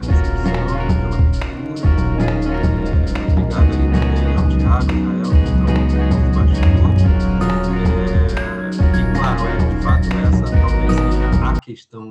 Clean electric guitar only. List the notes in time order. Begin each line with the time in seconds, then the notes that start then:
Already playing: A#4
0.08 C#4 F4 F#4
0.13 A#4
0.44 C#4 F4 F#4 A#4
0.72 C#4 F4
0.77 F#4 A#4
1.83 C#4 F4 F#4
1.87 A#4
2.18 C#4 F4 G#4
2.46 C#4 F4
2.52 F#4 A#4
3.56 B3 D#4 F#4
3.61 G#4
3.92 B3 D#4 F#4 G#4
4.19 B3 D#4
4.25 F#4 G#4
5.30 B3 D#4 F#4
5.35 G#4
5.66 B3 D#4 F#4 G#4
5.93 B3 D#4
5.99 F#4 G#4
6.50 B3 D#4
6.55 F#4 G#4
7.04 C#4 F4 F#4 A#4
7.39 C#4 F4 F#4 A#4
7.68 C#4 F4
7.73 F#4 A#4
8.79 C#4 F4 F#4 A#4
9.13 C#4 F4
9.17 G#4
9.41 C#4 F4
9.47 F#4 A#4
10.52 B3 D#4 F#4
10.56 A#4
10.87 B3 D#4 F#4
10.91 A#4
11.14 B3 D#4
11.20 F#4 A#4